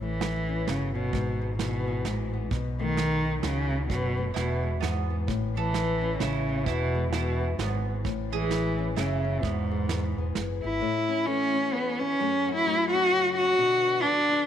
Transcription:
Already playing: A1 A2
0.02 E3 A3
0.21 E3, snare, closed hi-hat
0.49 C#4
0.67 G1 C#3 F#4, snare, closed hi-hat
0.94 B2 C#4
1.13 G#1 G#2, kick, closed hi-hat
1.41 G#3
1.59 B2 E3, snare, closed hi-hat
1.87 B3
2.05 A1 G#2 F#4, snare, closed hi-hat
2.33 B3
2.51 B1 B2, kick, closed hi-hat
2.79 D#3 A3
2.97 D#3, snare, closed hi-hat
3.25 D#4
3.43 C#2 C#3 F#4, snare, closed hi-hat
3.70 D#4
3.88 F#1 F#2 B2, kick, closed hi-hat
4.17 A3
4.34 E1 E2 B2 E4, snare, closed hi-hat
4.63 G#3
4.81 E2 G#2 E3 B3, snare, closed hi-hat
5.10 B3
5.27 A1 A2, kick, closed hi-hat
5.56 E3 B3 A4
5.73 E3, snare, closed hi-hat
6.01 C#4
6.19 A1 C#3 E4, snare, closed hi-hat
6.49 C#4
6.65 E1 E2 B2 E4, kick, closed hi-hat
6.95 G#3
7.12 B2 E3 E4, snare, closed hi-hat
7.41 B3
7.58 G#1 F#2 G#2 B3, snare, closed hi-hat
7.86 G#2
8.04 A1 A2, kick, closed hi-hat
8.32 E3 G#3 G#4
8.50 E3, snare, closed hi-hat
8.78 C#4
8.96 F#1 C#3 E4 G#4, snare, closed hi-hat
9.25 C#4
9.42 E1 E2 G#2 B3, kick, closed hi-hat
9.71 G#3
9.89 E3, snare, closed hi-hat
10.17 E1 B3
10.35 F#1 G#4, snare, closed hi-hat
10.63 G#1 B3 E4
10.81 A2 A3
11.09 C#4
11.26 E3 A3 C#4
11.54 C#4
11.72 E2 B3
11.99 C#4 E4
12.19 F#2 F#3 A3 C#4 F#4
12.48 F#4
12.55 E4
12.66 F#3 A3
12.91 C#4 F#4
13.12 C#3
13.37 C#4 F#4
13.58 B2 D3 B3 D4
13.86 D4
14.02 D3 B3 D4
14.31 D4

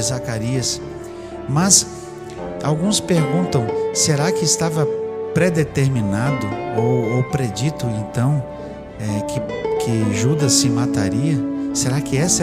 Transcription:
Already playing: D4 G4
0.05 G2
0.55 F4
0.83 D3
1.31 F4
1.61 D3
2.38 F2
2.84 E2
3.16 D2 D3 A3 C4
3.43 F4
3.66 F#3 A4
3.93 D3 C5
4.20 A4
4.43 A3
4.71 A2
5.49 D3
5.96 D4
6.26 D2 C4
6.51 F4
6.74 F#3 A4
7.03 D3 C5
7.30 F#4
7.53 D4
7.83 A2
8.59 D3
9.08 D4
9.37 A2
9.49 B4
9.64 A4
9.76 F#4
9.89 E4
10.01 B3
10.13 A3
10.39 C#4
10.63 A3
10.93 A2
11.71 B2
12.16 A2

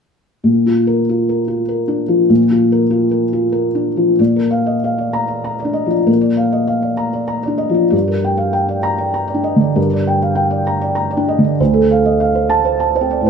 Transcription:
0.44 A#2
0.66 F4
0.87 A#4
1.09 F4
1.29 A#4
1.48 F4
1.69 A#4
1.88 D4
2.08 F3
2.29 A#2
2.51 F4
2.72 A#4
2.90 F4
3.11 A#4
3.33 F4
3.52 A#4
3.75 D4
3.97 F3
4.19 A#2 D5
4.36 A#4
4.51 F5
4.66 D#5
4.84 F5
4.98 D5
5.13 A#5
5.28 D5
5.44 A#5
5.60 D5
5.65 D4
5.73 D#5
5.86 F3
5.91 D5
6.06 A#2 A#4
6.21 D5
6.37 F5
6.52 D#5
6.68 F5
6.82 D5
6.97 A#5
7.13 D5
7.28 A#5
7.43 D5
7.47 D4
7.58 D#5
7.69 F3
7.74 D5
7.90 G2 D5
8.08 A#4
8.25 G5
8.38 F5
8.53 G5
8.69 D5
8.83 A#5
8.98 D5
9.14 A#5
9.28 D5
9.34 D4
9.44 D#5
9.56 D3
9.61 D5
9.76 G2 A#4
9.93 D5
10.07 G5
10.22 F5
10.35 G5
10.51 D5
10.67 A#5
10.81 D5
10.95 A#5
11.11 D5
11.17 D4
11.28 D#5
11.39 D3
11.44 D5
11.60 D2 C5
11.74 A4
11.91 F5
12.05 D#5
12.20 F5
12.35 C5
12.50 A5
12.65 C5
12.80 A5
12.95 C5
13.01 C4
13.11 D5
13.21 A2
13.26 C5

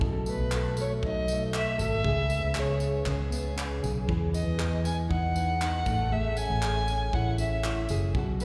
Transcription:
0.00 B1 B2 A4, kick
0.26 A3 B4, tambourine
0.40 B1
0.52 A4, clap
0.77 A3, tambourine
0.81 C#5
1.03 B1 D#4 D#5, kick
1.28 A3, tambourine
1.54 E5, clap
1.78 G#1 A4, tambourine
1.82 E5
2.04 C#2 C#3 G#4, kick
2.29 B3, tambourine
2.43 C#2
2.55 G#4, clap
2.60 C#5
2.80 B3, tambourine
3.05 C#2 C#4, kick, clap
3.10 G#4
3.30 B3, tambourine
3.56 C#4, clap
3.83 B1 G#4, tambourine
4.08 E2 E3 G#4, kick
4.34 B3 D#5, tambourine
4.47 E2
4.58 G#4, clap
4.84 B3 G#5, tambourine
5.09 E2 D#4 F#5, kick
5.35 B3, tambourine
5.61 D#4, clap
5.86 A1 A3, kick, tambourine
6.11 A3 G#4 E5
6.37 C#4 G#5, tambourine
6.50 A1
6.62 G#4, clap
6.88 C#4, tambourine
7.13 A1 E4 F#5, kick
7.38 C#4 E5, tambourine
7.64 E4, clap
7.89 F#1 G#4, tambourine
8.15 B1 B2 F#4, kick
8.40 A3 B4, tambourine

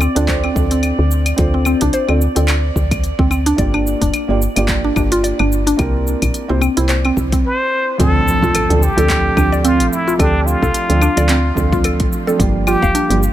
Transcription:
Already playing: D5
0.01 C4, claves, shaker
0.15 D2 C4 D4 F4 A4 D5, closed hi-hat, shaker
0.28 C5, kick, clap, closed hi-hat, shaker
0.44 C4, claves
0.53 D2 C4 D4 F4 A4 D5, kick, shaker
0.71 C4, closed hi-hat, shaker
0.83 closed hi-hat, claves, shaker
0.99 D2
1.11 shaker
1.26 closed hi-hat, claves, shaker
1.36 D2 C4 D4 F4 A4 C5, kick, closed hi-hat, shaker
1.54 C4
1.65 C4, claves, shaker
1.81 C2 D4, kick, closed hi-hat, shaker
1.93 C5, closed hi-hat, shaker
2.08 D2 C4 D4 F4 A4 D5, claves
2.21 shaker
2.35 D2 C4 D4 F4 A4 D5, closed hi-hat, shaker
2.48 clap, closed hi-hat, claves, shaker
2.76 D2, kick, shaker
2.91 kick, closed hi-hat, claves, shaker
3.04 closed hi-hat, shaker
3.19 D2 C4, kick
3.31 C4, claves, shaker
3.46 D4, closed hi-hat, shaker
3.56 G1 A#3 D4 F4 G4 D5, kick, closed hi-hat, shaker
3.74 D4, claves
3.87 shaker
4.01 F1 D4, kick, closed hi-hat, shaker
4.14 closed hi-hat, claves, shaker
4.28 G1 A#3 D4 F4 G4 D5
4.42 shaker
4.56 G1 A#3 D4 F4 G4 D5, closed hi-hat, claves, shaker
4.68 kick, clap, closed hi-hat, shaker
4.84 D4
4.95 G1 A#3 D4 F4 G4, kick, claves, shaker
4.99 D5
5.12 F4, closed hi-hat, shaker
5.24 D5, closed hi-hat, shaker
5.39 G1 D4, claves
5.52 shaker
5.67 D4, closed hi-hat, shaker
5.77 C2 A#3 C4 E4 G4 A#4, kick, closed hi-hat, claves, shaker
6.07 shaker
6.22 A#1, kick, closed hi-hat, claves, shaker
6.34 closed hi-hat, shaker
6.48 C2 A#3 C4 E4 G4 C5
6.61 C4, claves, shaker
6.77 C2 A#3 C4 E4 G4 C5, closed hi-hat, shaker
6.89 C5, clap, closed hi-hat, shaker
7.05 C4, claves
7.17 C2, kick, shaker
7.32 C4, kick, closed hi-hat, shaker
7.46 C5
7.98 D2 F3 A3 C4 D4 A4, kick, closed hi-hat, impact, shaker
8.28 shaker
8.42 C2 F4, kick, shaker
8.55 A4, closed hi-hat, claves, shaker
8.69 D2 F3 A3 C4 D4 A4, closed hi-hat
8.83 G4, shaker
8.96 D2 F3 A3 C4 D4 A4, closed hi-hat, shaker
9.10 kick, clap, closed hi-hat, shaker
9.35 D2 F3 A3 C4 D4 A4, kick, claves, shaker
9.52 D5, shaker
9.64 C4 F4, closed hi-hat, shaker
9.80 A1, closed hi-hat
9.92 E4, shaker
10.08 F4, shaker
10.17 D2 F3 A3 C4 D4 G4 A4, kick, closed hi-hat, claves, shaker
10.46 F4, shaker
10.62 C2 A4, kick, shaker
10.74 closed hi-hat, shaker
10.88 D2 F3 A3 C4 D4 A4, closed hi-hat
11.02 D4, claves, shaker
11.16 D2 F3 A3 C4 D4 A4 D5, closed hi-hat, shaker
11.29 C4, clap, closed hi-hat, shaker
11.54 D2 F3 A3 C4 D4 A4, kick, shaker
11.72 F4, kick, shaker
11.84 A4, closed hi-hat, claves, shaker
12.00 A1, kick, closed hi-hat
12.13 shaker
12.26 F3 A3 C4 D4 A4, shaker
12.37 G1 F3 G3 A#3 D4, kick, closed hi-hat, shaker
12.41 G4
12.67 F4 G4, claves, shaker
12.82 F1 F5, kick, shaker
12.95 D4, closed hi-hat, shaker
13.09 G1 F3 G3 A#3 D4 G4, closed hi-hat
13.23 shaker

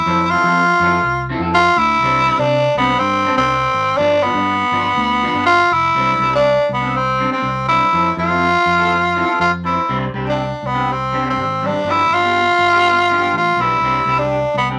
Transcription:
Already playing: E4
0.06 F2 F3 C4 E4 A4
0.30 F3 C4 E4 F4
0.35 A4
0.43 F3 A4, muted clean electric guitar stroke
0.47 C4
0.80 F2 F3 C4 E4
0.84 A4
1.03 C2
1.29 F3 C4 E4 A4
1.39 F2 E4 A4
1.44 C4
1.54 F4
1.76 D2 E4
2.01 C2 G3 C4
2.05 D4
2.26 G3 C4 D4
2.39 C3 C4 D4
2.75 C2 G3 B3 C4
2.79 D4
2.99 G2 C4
3.25 G3 C4 D4
3.37 C2 C4 D4, muted clean electric guitar stroke
3.74 G#1
3.97 G1 F3 B3 D4
4.23 F3 B3 D4
4.34 G2 D4
4.38 B3
4.72 G1 F3 B3 D4
4.96 D2
5.22 F3 B3 D4
5.34 G1 B3 D4
5.46 F4
5.71 F1 E4
5.95 C2 G3 C4 D4
6.18 C2 G3 C4 D4
6.30 C4 D4
6.36 D4
6.69 C2
6.73 B3
6.81 C4 D4
6.96 C4
7.18 G3 C4 D4
7.32 C4 D4
7.42 C2
7.68 G3 C4 D4 E4
7.93 F2 F3 C4 E4 A4
8.17 F2 F3 C4 E4 F4 A4
8.28 C4 E4 A4
8.66 F2
8.79 C4 E4 A4
9.16 F3 C4 E4 A4
9.26 C4 A4
9.40 F2 F4
9.64 F3 C4 E4
9.89 C2 G3 C4 D4 G4
10.14 C2 G3 C4 D4 G4
10.25 C4 D4 G4
10.63 C2
10.67 B3
10.74 C4 D4 G4
10.92 C4
11.12 G3 C4 D4 G4
11.26 C4 D4 G4
11.30 C4
11.36 G#1
11.62 G3 C4 D4 G4
11.67 D4
11.84 G1 F3 B3 D4
11.88 E4 G4
12.10 G1 F3 B3 D4 F4, muted clean electric guitar stroke
12.24 B3 D4 G4
12.59 G1
12.73 B3 D4 G4
13.10 F3 B3 D4 G4
13.20 B3 D4 G4
13.32 A1
13.37 F4
13.56 B1 F3 B3 D4
13.61 E4 G4
13.80 C2 D4, muted clean electric guitar stroke
13.84 C4 G4
14.05 C2 G3 C4 D4 G4
14.19 D4 G4
14.54 C2 B3
14.69 C4 D4 G4

